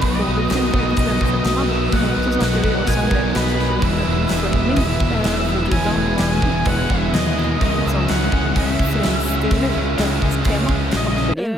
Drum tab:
HH |o-o-o-o-|o-o-o-o-|o-o-o-o-|o-o-o-o-|
SD |--o---o-|--o---oo|--o---o-|--o---o-|
BD |o--ooo--|o--ooo--|o--ooo--|o--ooo--|

HH |o-o-o-o-|o-o-o-o-|
SD |--o---o-|--o---oo|
BD |o--ooo--|o--ooo--|